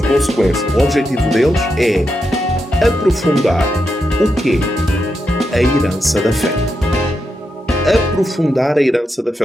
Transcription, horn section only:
1.56 A#3 C#4 F#4 C#5
3.61 G#3 C4 F4 C5
5.64 G#3 C4 F4 C5
6.93 G#3 C4 F4 C5
7.69 G#3 C4 F4 C5
7.94 G#3 C4 F4 C5

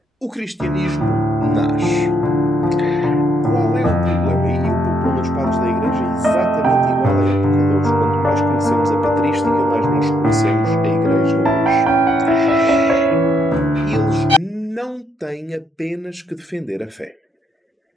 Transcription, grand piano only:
0.60 D2
1.01 A2
1.42 D3
1.82 F3
2.23 D3
2.63 F3
3.04 D3
3.45 A2
3.84 F2
4.24 C3
4.64 A3
5.04 C4
5.44 A3
5.85 C4
6.24 A3 D#5
6.64 C3 G5
7.04 G2
7.44 D3
7.84 A#3
8.25 D4
8.64 A#3
9.04 D4
9.44 A#3
9.84 D3
10.24 A2
10.64 E3
11.05 C#4
11.45 E4 A5
11.66 G5
11.86 C#4 G5
12.07 F#5
12.28 E4
12.48 E5
12.69 C#4 E5
12.90 C#5
13.10 E3
13.52 D2
13.93 A2

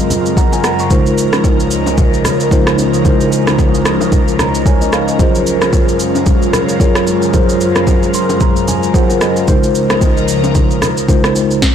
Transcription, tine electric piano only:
Already playing: F#3 F4 G#4 A4 A#4 D#5
0.38 F#5 A#5
0.53 G#5
0.64 F#5 A#5
0.80 C#6
0.90 C#3 G#3 D#4 F4 A#4 C5
2.51 C#3 G#3 D#4 F4 A#4 C5
3.05 C#3 G#3 D#4 E4 A#4 C5
3.12 F4
4.40 A#5
4.66 C#5 G#5
4.82 D#5
4.93 F5
5.09 D#5
5.19 F#3 F4 G#4 A#4 C5
6.80 F#3 F4 G#4 A#4 C#5
7.33 F#3 F4 G#4 A#4 C5
8.15 C6
8.41 A#5
8.68 G#5
8.94 F#3 F4 G#4 A#4 C5 F#5
9.22 D#5
9.48 C#3 G#3 D#4 E4 A#4 C5
9.55 F4
11.08 C#3 G#3 D#4 F4 A#4 C5

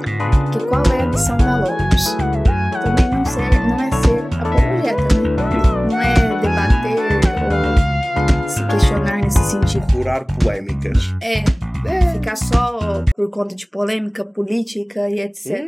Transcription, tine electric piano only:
0.20 D4 F4 G#4 B4
0.86 D4 F4 G#4 B4
1.39 E4 G#4 A4 C#5
2.05 E4 G#4 A4 B4
2.71 E4 G#4 A4 C#5
3.25 D4 E4 A4 C#5
3.92 D4 E4 A4 C#5
4.45 D4 E4 A4 D5
4.52 E5
5.11 D4 E4 A4 E5
5.38 D4 F#4 A4 B4
6.30 D4 F#4 A4 B4
6.97 D4 F#4 A4 B4
7.50 D4 F#4 A4 B4
8.16 D4 F4 G#4 B4
8.69 D4 F4 G#4 C#5
9.09 B5
9.35 D4 F4 G#4 B4 G#5
9.63 F5

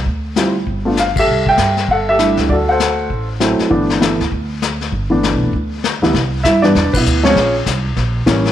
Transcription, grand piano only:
0.36 G3 C4 E4 F4
0.85 A3 B3 D4 F4
0.99 F5
1.19 G4 A4 E5
1.49 E5 G5
1.91 A4 F#5
2.09 G4 A4 E5
2.18 G3 A3 D4 E4
2.49 F#4 A4 D5
2.69 A4 C5 F#5
3.40 F#3 A3 C4 E4
3.70 E3 A3 B3 D4
4.00 E3 A3 B3 E4
5.10 E3 A3 B3 D4
6.02 C2 E3 G3 B3 E4
6.43 E4 E5
6.62 E3 G3 B3 D4 B4 D5
6.93 B3 E4 B4
7.23 F3 G#3 C4 C#4 C#5
7.27 C#4 F4 G#4
8.26 E3 G3 A#3 C#4

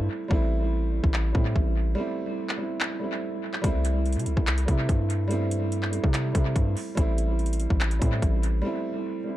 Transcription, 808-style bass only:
0.31 A1
1.04 A1
1.35 A2
1.56 A1
3.64 C2
4.16 C3
4.26 C2
4.37 C2
4.68 C3
4.89 G2
6.04 C3
6.35 C3
6.56 G2
6.97 A1
7.70 A1
8.02 A2
8.22 A1

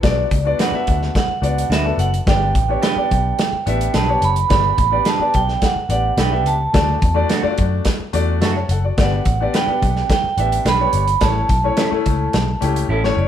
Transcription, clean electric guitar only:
0.59 D4 F#4 B4
1.70 D4 F#4 B4
2.82 D4 G4 B4
3.94 D4 G4 B4
5.06 D4 G4 B4
6.18 D4 G4 B4
7.29 A3 D4 F#4
8.41 A3 D4 F#4
9.53 D4 G4 B4
10.65 D4 G4 B4
11.77 C#4 E4 A4
12.89 C#4 E4 A4

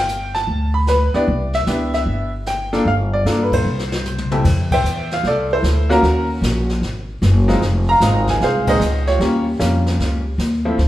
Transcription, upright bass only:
Already playing: G1
0.47 D2
1.14 muted upright bass stroke
1.27 C2
1.66 C#2
2.06 G1
2.85 G1
3.25 G2
3.64 C2
4.44 F2
4.83 E2
5.24 C2
5.63 D2
6.02 D#2
6.42 A#1
6.82 G#1
7.22 F#1
7.61 F1
8.00 G#1
8.40 C2
8.80 C#2
9.19 D#2
9.59 F2
9.99 C#2
10.38 D#2
10.78 D2

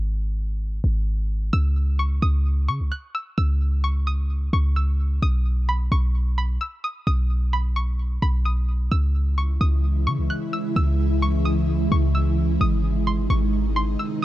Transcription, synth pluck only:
1.53 E6
1.99 C#6
2.22 D#6
2.68 C#6
2.92 F#6
3.15 E6
3.38 E6
3.84 C#6
4.07 D#6
4.53 C#6
4.76 E6
5.22 D#6
5.69 B5
5.92 C#6
6.38 B5
6.61 E6
6.84 D#6
7.07 D#6
7.53 B5
7.76 C#6
8.22 B5
8.45 D#6
8.91 E6
9.38 C#6
9.61 D#6
10.07 C#6
10.30 F#6
10.53 E6
10.76 E6
11.22 C#6
11.45 D#6
11.92 C#6
12.15 E6
12.61 D#6
13.07 C6
13.30 C#6
13.76 C6
13.99 E6

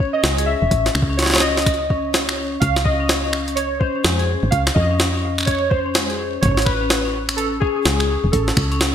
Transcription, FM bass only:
0.24 C#2
0.62 E1
0.71 A1
0.95 C#2
2.62 C#2
4.05 F2
4.43 G#1
4.52 C#2
4.76 F2
6.43 A1
7.85 C#2
8.24 E1
8.33 A1
8.57 C#2

